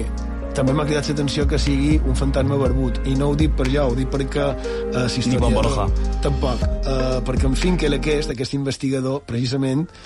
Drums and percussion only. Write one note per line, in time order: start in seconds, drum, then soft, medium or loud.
0.18 closed hi-hat medium
0.67 closed hi-hat medium
1.17 closed hi-hat medium
1.42 kick loud
1.42 closed hi-hat medium
1.66 finger snap loud
1.66 closed hi-hat medium
1.91 kick loud
1.91 closed hi-hat medium
2.16 closed hi-hat medium
2.66 kick loud
2.66 closed hi-hat medium
3.15 closed hi-hat medium
3.40 kick loud
3.40 closed hi-hat medium
3.65 finger snap loud
3.65 closed hi-hat medium
3.90 closed hi-hat medium
4.14 closed hi-hat medium
4.64 closed hi-hat medium
5.14 closed hi-hat medium
5.38 kick loud
5.38 closed hi-hat medium
5.63 finger snap loud
5.63 closed hi-hat medium
5.88 closed hi-hat soft
5.96 closed hi-hat medium
6.04 closed hi-hat medium
6.13 closed hi-hat medium
6.62 kick loud
6.62 closed hi-hat medium
7.00 cross-stick medium
7.12 closed hi-hat medium
7.37 kick loud
7.37 closed hi-hat medium
7.61 finger snap loud
7.61 closed hi-hat medium
7.86 closed hi-hat medium
8.11 closed hi-hat medium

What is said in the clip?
sí també m'ha cridat l'atenció que sigui un fantasma barbut. I no ho dic per jo, ho dic perquè uh, Ni bon Borja. Tampoc. Uh, perquè en Finkel aquest, aquest investigador, precisament,